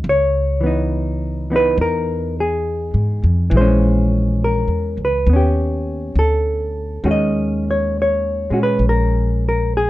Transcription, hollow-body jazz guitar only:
0.09 C#5
0.61 E3 B3
0.66 D#4
1.50 E3 B3 D#4
1.56 B4
1.81 A#4
2.40 G#4
3.50 E3
3.56 G#3 C5
3.61 C#4
4.44 A#4
5.05 B4
5.30 B3 C#4
5.36 G4
6.19 A4
7.04 D#3 G#3 C#4 F#4
7.11 D#5
7.71 C#5
8.02 C#5
8.50 G#3 C#4 F#4
8.63 B4
8.89 A#4
9.49 A#4
9.77 G#4

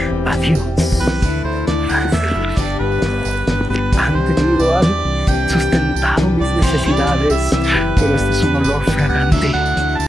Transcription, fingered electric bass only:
0.11 E1
0.33 E1
0.55 E1
0.78 E2
1.00 B1
1.22 D2
1.45 D2
1.68 D2
1.91 D2
2.13 E2
2.35 F#1
2.57 G1
2.80 G1
3.02 G1
3.25 G1
3.47 G1
3.70 G1
3.93 C2
4.15 C2
4.38 C2
4.60 C2
4.82 E2
5.05 C2
5.28 C2
5.50 C2
5.73 C2
5.95 C2
6.17 C2
6.41 C2
6.62 C2
6.86 C2
7.07 C2
7.30 C2
7.52 C2
7.75 F#1
7.97 G1
8.20 G1
8.42 E2
8.65 G1
8.87 G1
9.10 C#2
9.32 D2
9.54 D2
9.77 D2
9.99 D2

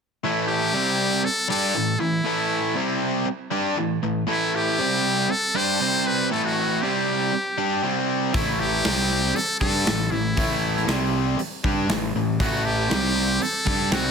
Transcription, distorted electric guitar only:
0.24 A2 E3 A3
0.73 C3 G3 C4
1.24 muted distorted electric guitar stroke
1.48 G3 D4 G4
1.74 A2 E3
2.00 A2 E3
2.26 A2 E3 A3
2.76 C3 G3 C4
3.27 muted distorted electric guitar stroke
3.51 G3 D4 G4
3.77 A2 E3
4.03 A2 E3
4.27 A2 E3 A3
4.79 C3 G3 C4
5.31 muted distorted electric guitar stroke
5.55 G3 D4 G4
5.80 C3 G3 C4
6.31 A2 E3 A3
6.82 C3 G3 C4
7.33 muted distorted electric guitar stroke
7.58 G3 D4 G4
7.82 C3 G3 C4
8.33 A2 E3 A3
8.84 C3 G3 C4
9.36 muted distorted electric guitar stroke
9.62 G3 D4 G4
9.87 A2 E3
10.12 A2 E3
10.37 A2 E3 A3
10.88 C3 G3 C4
11.39 muted distorted electric guitar stroke
11.64 G3 D4 G4
11.90 A2 E3
12.16 A2 E3
12.40 A2 E3 A3
12.89 C3 G3 C4
13.41 muted distorted electric guitar stroke
13.66 G3 D4 G4
13.90 C3 G3 C4

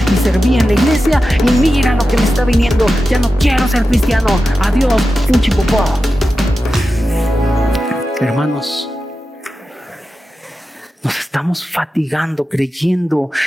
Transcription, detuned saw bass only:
Already playing: A1
0.25 B1
0.78 C#2
0.95 E1
1.13 E1
1.65 F#1
2.53 E1
3.06 F#1
3.94 E1
4.46 F#1
5.34 E1
5.86 F#1
6.39 G#1
6.57 B1
6.74 A1

